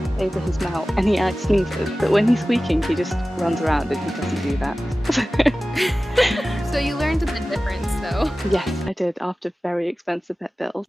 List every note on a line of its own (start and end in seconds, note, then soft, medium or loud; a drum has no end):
0.00 0.21 D#2 loud
0.00 4.46 C#3 medium
0.00 4.46 F#3 medium
0.00 0.66 A#3 medium
0.00 2.25 A#3 medium
0.00 0.66 C#4 medium
0.00 0.66 D#4 medium
0.00 2.25 D#4 medium
0.00 0.67 F#4 loud
0.05 0.14 D#3 loud
0.05 kick loud
0.05 closed hi-hat medium
0.19 0.27 D#3 medium
0.19 closed hi-hat medium
0.33 0.77 D#2 loud
0.33 closed hi-hat medium
0.47 kick loud
0.47 closed hi-hat medium
0.61 0.69 F#6 loud
0.61 clap loud
0.61 closed hi-hat loud
0.75 closed hi-hat medium
0.89 1.33 D#2 loud
0.89 1.35 A#3 medium
0.89 1.35 C#4 medium
0.89 1.35 D#4 medium
0.89 1.35 F#4 medium
0.89 1.68 A#4 loud
0.89 0.97 F#6 medium
0.89 kick loud
0.89 closed hi-hat medium
1.03 closed hi-hat soft
1.17 closed hi-hat medium
1.31 closed hi-hat medium
1.44 1.88 D#2 loud
1.44 kick loud
1.44 closed hi-hat medium
1.58 1.66 F#6 medium
1.58 closed hi-hat medium
1.72 clap loud
1.72 closed hi-hat medium
1.86 2.25 A#3 medium
1.86 2.25 C#4 medium
1.86 2.25 D#4 medium
1.86 2.26 F#4 loud
1.86 1.94 F#6 medium
1.86 closed hi-hat medium
2.00 2.44 D#2 loud
2.00 2.08 C#4 medium
2.00 2.07 G#4 medium
2.00 open hi-hat medium
2.14 closed hi-hat medium
2.28 2.36 F3 loud
2.28 4.48 A#3 medium
2.28 2.85 F4 loud
2.28 4.48 F5 medium
2.28 closed hi-hat medium
2.42 2.50 F3 medium
2.42 closed hi-hat medium
2.55 2.99 F#2 loud
2.55 closed hi-hat medium
2.69 2.76 C#4 medium
2.69 2.76 F4 medium
2.69 kick medium
2.69 closed hi-hat medium
2.83 3.09 F#3 medium
2.83 3.09 A#3 medium
2.83 3.09 C#4 medium
2.83 3.10 F4 medium
2.83 2.91 A#4 loud
2.83 2.91 F#6 medium
2.83 clap loud
2.83 closed hi-hat loud
2.97 closed hi-hat soft
3.11 3.55 F#2 loud
3.11 4.18 F#4 medium
3.11 3.19 F#6 medium
3.11 kick loud
3.11 closed hi-hat medium
3.25 closed hi-hat soft
3.38 3.78 F#3 medium
3.38 3.78 A#3 medium
3.38 3.78 C#4 medium
3.38 3.78 F5 medium
3.38 closed hi-hat loud
3.53 closed hi-hat medium
3.66 4.10 F#2 loud
3.66 kick loud
3.66 closed hi-hat medium
3.80 3.89 F#6 medium
3.80 closed hi-hat medium
3.94 4.20 A#5 medium
3.94 snare medium
3.94 closed hi-hat medium
4.01 snare medium
4.08 4.17 F#6 medium
4.08 snare medium
4.08 closed hi-hat medium
4.15 snare medium
4.22 4.66 F#2 loud
4.22 4.35 F#3 medium
4.22 4.35 A#3 medium
4.22 4.30 A#3 medium
4.22 4.35 C#4 medium
4.22 4.35 F4 loud
4.22 4.48 F#5 medium
4.22 snare medium
4.22 closed hi-hat medium
4.29 snare medium
4.36 snare loud
4.36 closed hi-hat soft
4.43 snare loud
4.49 8.63 C#3 medium
4.49 4.58 C#3 medium
4.49 4.89 G#3 loud
4.49 8.63 G#3 medium
4.49 4.89 A#3 medium
4.49 6.70 A#3 medium
4.49 4.89 C#4 medium
4.49 4.89 F4 loud
4.49 8.63 F4 medium
4.49 kick loud
4.49 closed hi-hat medium
4.64 4.72 C#3 medium
4.64 closed hi-hat medium
4.78 5.22 A#1 loud
4.78 closed hi-hat medium
4.92 kick medium
4.92 closed hi-hat medium
5.05 5.14 G#6 medium
5.05 clap loud
5.05 closed hi-hat loud
5.19 closed hi-hat soft
5.33 5.77 A#1 loud
5.33 5.79 G#3 medium
5.33 5.79 A#3 medium
5.33 5.79 C#4 medium
5.33 5.79 F4 medium
5.33 5.39 A#4 loud
5.33 5.41 G#6 medium
5.33 kick medium
5.33 closed hi-hat medium
5.47 closed hi-hat soft
5.54 5.61 A#4 medium
5.61 6.47 G#4 loud
5.61 closed hi-hat loud
5.75 closed hi-hat medium
5.89 6.33 A#1 loud
5.89 kick loud
5.89 closed hi-hat medium
6.03 6.11 G#6 medium
6.03 closed hi-hat medium
6.17 clap loud
6.17 closed hi-hat loud
6.30 6.70 G#3 medium
6.30 6.70 A#3 medium
6.30 6.70 C#4 medium
6.30 6.70 F4 medium
6.30 6.39 G#6 medium
6.30 closed hi-hat medium
6.44 6.88 A#1 loud
6.44 6.53 A#3 medium
6.44 6.96 F4 medium
6.44 open hi-hat medium
6.59 closed hi-hat medium
6.72 6.80 C#3 loud
6.72 8.65 C5 medium
6.72 closed hi-hat medium
6.86 6.94 C#3 medium
6.86 closed hi-hat medium
7.00 7.44 C#2 loud
7.00 closed hi-hat medium
7.13 7.20 C#4 medium
7.13 7.20 F4 medium
7.13 kick loud
7.13 closed hi-hat medium
7.27 7.54 G#3 medium
7.27 7.54 C4 medium
7.27 7.54 C#4 medium
7.27 7.54 F4 medium
7.27 7.54 G#4 medium
7.27 7.36 F6 medium
7.27 clap loud
7.27 closed hi-hat loud
7.42 closed hi-hat soft
7.56 7.99 C#2 loud
7.56 7.83 A#4 loud
7.56 7.64 F6 medium
7.56 kick medium
7.56 closed hi-hat medium
7.70 closed hi-hat soft
7.83 8.23 G#3 medium
7.83 8.23 C4 medium
7.83 8.23 C#4 medium
7.83 8.23 F4 medium
7.83 8.35 G#4 loud
7.83 kick loud
7.83 closed hi-hat loud
7.98 closed hi-hat medium
8.11 8.55 C#2 loud
8.11 kick loud
8.11 closed hi-hat medium
8.25 8.33 F6 medium
8.25 closed hi-hat medium
8.39 clap loud
8.39 closed hi-hat medium
8.53 8.61 F6 medium
8.53 closed hi-hat medium
8.66 8.88 D#2 loud
8.66 8.88 C#3 medium
8.66 8.88 F#3 medium
8.66 8.88 A#3 loud
8.66 8.88 A#3 medium
8.66 8.88 C#4 medium
8.66 8.75 C#4 medium
8.66 8.88 D#4 medium
8.66 8.88 F#4 loud
8.66 open hi-hat medium
8.81 closed hi-hat medium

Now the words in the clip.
over his mouth and he sneezes. But when he's squeaking, he just runs around and he doesn't do that. So you learned the difference though. Yes, I did after very expensive vet bills.